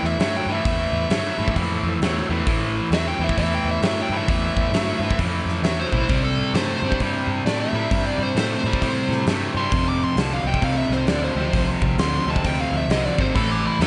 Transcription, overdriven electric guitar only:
0.00 0.16 A2 medium
0.00 0.16 E3 medium
0.20 0.45 A2 medium
0.20 0.45 F#3 medium
0.48 0.63 A2 medium
0.48 0.64 E3 medium
0.65 1.07 A2 medium
0.65 1.07 E3 medium
1.10 1.36 A2 medium
1.10 1.36 F#3 medium
1.38 1.54 A2 medium
1.38 1.54 E3 medium
1.55 1.97 A2 medium
1.55 1.98 E3 medium
2.02 2.27 A2 medium
2.02 2.28 F#3 medium
2.30 2.45 A2 medium
2.30 2.45 E3 medium
2.47 2.89 A2 medium
2.47 2.89 E3 medium
2.91 3.17 A2 medium
2.91 3.18 F#3 loud
3.20 3.36 A2 medium
3.20 3.36 E3 medium
3.38 3.80 A2 medium
3.38 3.80 E3 medium
3.82 4.08 A2 medium
3.82 4.08 F#3 medium
4.11 4.26 A2 medium
4.11 4.27 E3 medium
4.28 4.70 A2 medium
4.28 4.70 E3 medium
4.73 4.99 A2 medium
4.73 4.99 F#3 medium
5.02 5.17 A2 medium
5.02 5.17 E3 medium
5.18 5.60 A2 medium
5.18 5.61 E3 medium
5.63 5.89 A2 medium
5.63 5.90 F#3 medium
5.92 6.08 A2 medium
5.92 6.08 E3 medium
6.09 6.51 C3 medium
6.09 6.51 G3 medium
6.55 6.80 C3 medium
6.55 6.81 A3 medium
6.84 6.99 C3 medium
6.84 6.99 G3 medium
7.01 7.43 C3 medium
7.01 7.43 G3 medium
7.46 7.71 C3 medium
7.46 7.72 A3 medium
7.74 7.89 C3 medium
7.74 7.89 G3 medium
7.91 8.33 C3 medium
7.91 8.33 G3 medium
8.36 8.62 C3 medium
8.36 8.62 A3 loud
8.65 8.80 C3 medium
8.65 8.80 G3 medium
8.82 9.24 C3 medium
8.82 9.24 G3 medium
9.28 9.53 C3 medium
9.28 9.53 A3 medium
9.56 9.71 C3 medium
9.56 9.71 G3 medium
9.73 10.14 F2 medium
9.73 10.15 C3 medium
10.17 10.43 F2 medium
10.17 10.43 D3 loud
10.46 10.61 F2 medium
10.46 10.62 C3 medium
10.62 11.05 F2 medium
10.62 11.05 C3 medium
11.08 11.33 F2 medium
11.08 11.34 D3 medium
11.36 11.52 F2 medium
11.36 11.52 C3 medium
11.54 11.96 F2 medium
11.54 11.96 C3 medium
11.99 12.24 F2 medium
11.99 12.25 D3 medium
12.28 12.43 F2 medium
12.28 12.43 C3 medium
12.44 12.86 F2 medium
12.44 12.86 C3 medium
12.90 13.15 F2 medium
12.90 13.15 D3 medium
13.18 13.33 F2 medium
13.18 13.34 C3 medium
13.34 13.76 A2 medium
13.34 13.76 E3 medium
13.80 13.87 A2 medium
13.80 13.87 F#3 medium

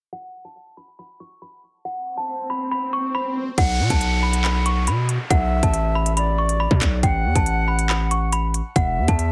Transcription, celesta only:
0.13 0.43 F#5 loud
0.45 0.75 A5 medium
0.77 0.97 B5 medium
0.99 1.18 B5 medium
1.20 1.40 C#6 medium
1.42 1.61 B5 medium
1.85 2.16 F#5 medium
2.17 2.48 A5 medium
2.50 2.69 B5 medium
2.71 2.91 B5 medium
2.93 3.12 C#6 medium
3.15 3.34 B5 medium
3.58 3.88 F#5 loud
3.90 4.21 A5 medium
4.23 4.42 B5 medium
4.44 4.64 B5 medium
4.66 4.85 C#6 medium
4.88 5.07 B5 medium
5.30 5.61 F#5 loud
5.63 5.93 A5 medium
5.95 6.15 B5 medium
6.17 6.36 B5 medium
6.38 6.58 C#6 medium
6.60 6.79 B5 medium
7.03 7.34 G5 loud
7.36 7.66 A5 medium
7.68 7.87 B5 medium
7.90 8.09 B5 medium
8.11 8.30 C#6 medium
8.33 8.52 B5 medium
8.76 9.06 F#5 loud
9.08 9.31 A5 medium

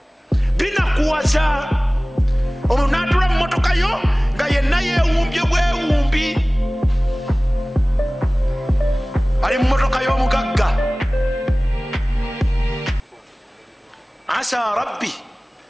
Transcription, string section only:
0.32 4.00 C3 medium
0.32 2.16 G3 medium
0.32 2.16 E4 medium
0.32 4.00 C5 medium
2.18 4.02 A3 medium
2.18 4.02 F4 medium
4.04 5.88 D3 medium
4.04 5.88 A#3 medium
4.04 5.88 G4 medium
4.04 5.88 A#4 medium
5.90 11.44 C3 medium
5.90 7.74 A3 medium
5.90 7.74 F4 medium
5.90 7.74 C5 medium
7.76 9.60 G3 medium
7.76 9.60 E4 medium
7.76 11.44 C5 medium
9.62 11.46 A3 medium
9.62 11.46 F4 medium
11.48 13.00 D3 medium
11.48 13.00 A#3 medium
11.48 13.00 G4 medium
11.48 13.00 A#4 medium

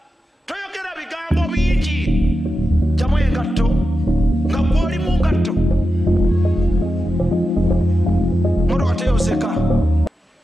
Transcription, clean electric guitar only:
1.31 1.45 D#4 loud
1.31 1.45 F#4 medium
1.31 1.45 C#5 medium
1.57 1.82 D#4 medium
1.57 1.82 F#4 medium
1.57 1.82 C#5 medium
2.07 2.26 D#4 medium
2.07 2.26 F#4 medium
2.07 2.26 C#5 medium
2.45 2.64 D#4 medium
2.45 2.64 F#4 medium
2.45 2.64 C#5 loud
2.82 3.07 D#4 medium
2.82 3.07 F#4 medium
2.82 3.07 C#5 medium
3.32 3.45 D#4 loud
3.32 3.45 F#4 medium
3.32 3.45 C#5 loud
3.57 3.82 D#4 medium
3.57 3.82 F#4 medium
3.57 3.82 C#5 medium
4.07 4.26 D#4 medium
4.07 4.26 F#4 medium
4.07 4.26 C#5 medium
4.45 4.63 D#4 loud
4.45 4.63 F#4 medium
4.45 4.64 C#5 loud
4.82 5.07 D#4 medium
4.82 5.07 F#4 medium
4.82 5.07 C#5 medium
5.32 5.45 F4 loud
5.32 5.45 G#4 medium
5.32 5.45 D#5 loud
5.57 5.82 F4 medium
5.57 5.82 G#4 medium
5.57 5.82 D#5 medium
6.07 6.26 F4 medium
6.07 6.26 G#4 medium
6.07 6.26 D#5 medium
6.45 6.63 F4 medium
6.45 6.64 G#4 medium
6.45 6.64 D#5 loud
6.81 7.07 F4 medium
6.81 7.07 G#4 medium
6.81 7.07 D#5 medium
7.31 7.45 F4 medium
7.31 7.45 G#4 medium
7.31 7.45 D#5 loud
7.56 7.82 F4 medium
7.56 7.82 G#4 medium
7.56 7.82 D#5 medium
8.06 8.26 F4 medium
8.06 8.26 G#4 medium
8.06 8.26 F5 medium
8.45 8.63 F4 medium
8.45 8.63 G#4 medium
8.45 8.63 D#5 loud
8.81 9.06 F4 medium
8.81 9.07 G#4 medium
8.81 9.07 D#5 medium
9.31 9.45 D#4 loud
9.31 9.45 F#4 medium
9.31 9.45 C#5 medium
9.56 9.82 D#4 medium
9.56 9.82 F#4 medium
9.56 9.82 C#5 medium

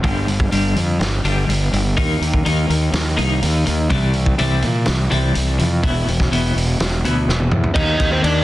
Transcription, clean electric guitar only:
0.03 0.25 G2 medium
0.03 0.26 D3 medium
0.03 0.27 G3 medium
0.27 0.49 G2 medium
0.27 0.49 D3 medium
0.51 0.75 G2 medium
0.51 0.75 D3 medium
0.51 0.75 G3 medium
0.76 0.98 G2 medium
0.76 0.98 D3 medium
0.99 1.22 G2 medium
0.99 1.22 D3 medium
1.24 1.47 G2 medium
1.24 1.48 D3 medium
1.24 1.48 G3 medium
1.49 1.71 G2 medium
1.49 1.71 D3 medium
1.73 1.95 G2 medium
1.73 1.95 D3 medium
1.97 2.20 D#3 medium
1.97 2.20 A#3 medium
1.97 2.20 D#4 medium
2.21 2.43 D#3 medium
2.21 2.43 A#3 medium
2.45 2.68 D#3 medium
2.45 2.68 A#3 medium
2.45 2.69 D#4 medium
2.69 2.91 D#3 medium
2.69 2.91 A#3 medium
2.93 3.15 D#3 medium
2.93 3.15 A#3 medium
3.17 3.40 D#3 medium
3.17 3.40 A#3 medium
3.17 3.41 D#4 medium
3.41 3.63 D#3 medium
3.41 3.64 A#3 medium
3.66 3.88 D#3 medium
3.66 3.88 A#3 medium
3.90 4.13 C3 medium
3.90 4.13 E3 medium
3.90 4.13 G3 medium
4.15 4.36 C3 medium
4.15 4.36 E3 medium
4.39 4.61 C3 medium
4.39 4.61 E3 medium
4.39 4.62 G3 medium
4.63 4.84 C3 medium
4.63 4.84 E3 medium
4.86 5.08 C3 medium
4.86 5.08 E3 medium
5.10 5.33 C3 medium
5.10 5.33 E3 medium
5.10 5.34 G3 loud
5.35 5.56 C3 medium
5.35 5.57 E3 medium
5.58 5.80 C3 medium
5.58 5.81 E3 medium
5.83 6.06 E2 medium
5.83 6.06 B2 medium
5.83 6.06 E3 medium
6.08 6.29 E2 medium
6.08 6.29 B2 medium
6.31 6.54 E2 medium
6.31 6.54 B2 medium
6.31 6.55 E3 medium
6.55 6.77 E2 medium
6.55 6.77 B2 medium
6.80 7.01 E2 medium
6.80 7.02 B2 medium
7.05 7.27 E2 medium
7.05 7.27 B2 medium
7.05 7.27 E3 medium
7.29 7.50 E2 medium
7.29 7.50 B2 medium
7.53 7.74 E2 medium
7.53 7.74 B2 medium
7.76 8.43 D#3 medium
8.25 8.43 A#3 medium

